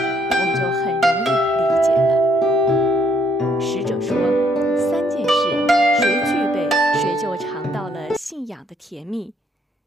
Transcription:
Already playing: steel-string acoustic guitar C3 G3 C4 E4 G4, mandolin G5
0.30 steel-string acoustic guitar C4, mandolin G5
0.54 steel-string acoustic guitar C3
1.03 mandolin F5
1.26 steel-string acoustic guitar C3 G4, mandolin E5
1.70 steel-string acoustic guitar E4
1.96 steel-string acoustic guitar C3
2.42 steel-string acoustic guitar G4
2.67 steel-string acoustic guitar C3 E4
3.40 steel-string acoustic guitar B2
3.84 steel-string acoustic guitar A2
4.08 steel-string acoustic guitar G2 G3 B3 D4 B4
4.56 steel-string acoustic guitar D4
4.79 steel-string acoustic guitar G2
5.24 steel-string acoustic guitar B4
5.28 mandolin D5
5.51 steel-string acoustic guitar G2 D4
5.69 mandolin F5
5.98 steel-string acoustic guitar B3, mandolin G5
6.22 steel-string acoustic guitar G2 D4
6.71 mandolin A5
6.93 steel-string acoustic guitar D3 A4
7.40 steel-string acoustic guitar F#4
7.64 steel-string acoustic guitar D3
8.10 steel-string acoustic guitar A4

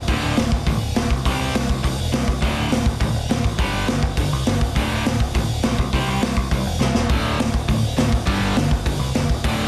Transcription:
0.08 picked electric bass D1, distorted electric guitar D2 A2 D3, kick, open hi-hat
0.23 picked electric bass D1
0.37 picked electric bass D1, distorted electric guitar D2 A2, snare, open hi-hat
0.52 picked electric bass D1, kick
0.67 picked electric bass A1, distorted electric guitar D2 A2, kick, open hi-hat
0.81 picked electric bass D1
0.95 picked electric bass D1, distorted electric guitar D2 A2, snare, open hi-hat
1.11 picked electric bass C2, kick
1.25 picked electric bass C2, distorted electric guitar C3 G3 C4, kick, open hi-hat
1.39 picked electric bass C2
1.54 picked electric bass C2, distorted electric guitar C3 G3, snare, open hi-hat
1.69 picked electric bass C2, kick
1.83 picked electric bass C2, distorted electric guitar C3 G3, kick, open hi-hat
1.99 picked electric bass E1
2.12 picked electric bass C2, distorted electric guitar C3 G3, snare, open hi-hat
2.28 picked electric bass C2, kick
2.41 picked electric bass D1, distorted electric guitar D2 A2 D3, kick, open hi-hat
2.57 picked electric bass D1
2.70 picked electric bass D1, distorted electric guitar D2 A2, snare, open hi-hat
2.86 picked electric bass D1, kick
3.00 picked electric bass A1, distorted electric guitar D2 A2, kick, open hi-hat
3.15 picked electric bass D1
3.29 picked electric bass D1, distorted electric guitar D2 A2, snare, open hi-hat
3.44 picked electric bass A1, kick
3.58 picked electric bass G1, distorted electric guitar G2 D3 G3, kick, open hi-hat
3.73 picked electric bass G1
3.88 picked electric bass G1, distorted electric guitar G2 D3, snare, open hi-hat
4.03 picked electric bass G1, kick
4.17 picked electric bass G1, distorted electric guitar G2 D3, kick, open hi-hat
4.33 picked electric bass C2
4.46 picked electric bass G1, distorted electric guitar G2 D3, snare, open hi-hat
4.61 picked electric bass D1, kick
4.75 picked electric bass D1, distorted electric guitar D2 A2 D3, kick, open hi-hat
4.91 picked electric bass D1
5.05 picked electric bass D1, distorted electric guitar D2 A2, snare, open hi-hat
5.20 picked electric bass D1, kick
5.34 picked electric bass A1, distorted electric guitar D2 A2, kick, open hi-hat
5.49 picked electric bass D1
5.63 picked electric bass B1, distorted electric guitar D2 A2, snare, open hi-hat
5.78 picked electric bass C2, kick
5.93 picked electric bass C2, distorted electric guitar C3 G3 C4, kick, open hi-hat
6.08 picked electric bass C2
6.21 distorted electric guitar C3 G3, snare, open hi-hat
6.37 picked electric bass C2, kick
6.51 picked electric bass C2, distorted electric guitar C3 G3, kick, open hi-hat
6.66 picked electric bass E1
6.79 picked electric bass C2, distorted electric guitar C3 G3, snare
6.95 picked electric bass E1, snare
7.09 picked electric bass D1, distorted electric guitar D2 A2 D3, kick, open hi-hat
7.23 picked electric bass D1
7.38 picked electric bass D1, distorted electric guitar D2 A2, snare, open hi-hat
7.54 picked electric bass D1, kick
7.68 picked electric bass A1, distorted electric guitar D2 A2, kick, open hi-hat
7.83 picked electric bass D1
7.98 picked electric bass D1, distorted electric guitar D2 A2, snare, open hi-hat
8.12 picked electric bass D1, kick
8.27 picked electric bass G1, distorted electric guitar G2 D3 G3, kick, open hi-hat
8.40 picked electric bass G1
8.54 picked electric bass G1, distorted electric guitar G2 D3, snare, open hi-hat
8.71 picked electric bass G1, kick
8.86 picked electric bass G1, distorted electric guitar G2 D3, kick, open hi-hat
8.99 picked electric bass C2
9.15 picked electric bass E1, distorted electric guitar G2 D3, snare, open hi-hat
9.30 picked electric bass D1, kick
9.44 picked electric bass D1, distorted electric guitar D2 A2 D3, kick, open hi-hat
9.58 picked electric bass D1

